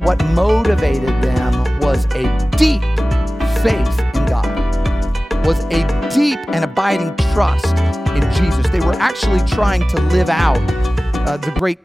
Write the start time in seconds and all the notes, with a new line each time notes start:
Already playing: A1
0.07 shaker
0.19 B1 F#3 B3 D4 F#4 B4 E5, kick, high agogo, shaker
0.36 shaker
0.49 B4 D5
0.65 D2 F#3 B3 D4 F#4, cross-stick, high agogo, shaker
0.78 F#4 B4, kick, shaker
0.94 shaker
1.07 A1 F#3 B3 D4 F#4 A4, high agogo
1.23 D4 F#4, cross-stick, shaker
1.36 B1 F#3 B3 D4 F#4, kick, shaker
1.52 high agogo, shaker
1.65 F#4 A4, cross-stick, shaker
1.81 A1 F#3 B3 D4 F#4, high agogo, shaker
1.94 kick, cross-stick, shaker
2.11 G4 B4, shaker
2.23 G1 F#3 B3 D4 F#4 B4 D5
2.40 shaker
2.52 A1 G3 A3 D4 E4 A4 D5, kick, high agogo, shaker
2.69 shaker
2.82 G4 B4
2.98 B1 G3 A3 D4 E4, cross-stick, high agogo, shaker
3.11 E4 A4, kick, shaker
3.27 shaker
3.40 A1 G3 A3 D4 E4 G4, high agogo
3.56 D4 F#4, cross-stick, shaker
3.69 B1 G3 A3 D4 E4 G4, kick, shaker
3.85 high agogo, shaker
3.98 F#4 A4, cross-stick, shaker
4.14 A1 G3 A3 D4 E4, high agogo, shaker
4.27 kick, cross-stick, shaker
4.43 G3 A3 D4 E4 G4 B4, shaker
4.56 E1 G3 B3 D4 E4 B4 D5
4.73 shaker
4.85 G3 B3 D4 E4 B4 D5, kick, high agogo, shaker
5.02 shaker
5.15 G4 B4, shaker
5.31 E1 G3 B3 D4 E4, cross-stick, high agogo, shaker
5.44 E4 A4, kick, low woodblock, shaker
5.60 shaker
5.73 G1 G3 B3 D4 E4 G4, high agogo, shaker
5.89 D4 F#4, cross-stick, shaker
6.02 G3 B3 D4 E4 G4
6.31 F#4 A4
6.47 G3 B3 D4 E4
6.77 G4 B4
6.89 G3 B3 D4 E4 B4 D5
7.18 C#2 G3 C#4 E4 G4 C#5, kick, high agogo, shaker
7.35 shaker
7.48 G4 B4
7.64 E2 G3 C#4 E4 G4, cross-stick, high agogo, shaker
7.77 E4 A4, shaker
7.93 shaker
8.06 B1 G3 C#4 E4 G4, kick, high agogo, shaker
8.22 D4 F#4, cross-stick, mid tom, shaker
8.35 C#2 G3 C#4 E4 G4, kick, shaker
8.51 high agogo, shaker
8.64 F#4 A4, kick, cross-stick, shaker
8.80 B1 G3 C#4 E4 G4, high agogo, shaker
8.93 cross-stick, low woodblock, shaker
9.09 G4 B4, shaker
9.22 A1 G3 C#4 E4 G4 A4 C#5, cross-stick
9.38 shaker
9.52 B1 F#3 B3 D4 F#4 B4 E5, kick, high agogo, shaker
9.68 shaker
9.81 B4 D5
9.97 D2 F#3 B3 D4 F#4, cross-stick, high agogo, shaker
10.10 F#4 B4, shaker
10.26 shaker
10.39 A1 F#3 B3 D4 F#4 A4, kick, high agogo, shaker
10.55 D4 F#4, cross-stick, mid tom, shaker
10.68 B1 F#3 B3 D4 F#4, kick, shaker
10.84 high agogo, shaker
10.97 F#4 A4, kick, cross-stick, shaker
11.13 A1 F#3 B3 D4 F#4, high agogo, shaker
11.27 low woodblock, shaker
11.43 G4 B4, shaker
11.55 G1 F#3 B3 D4 F#4 D5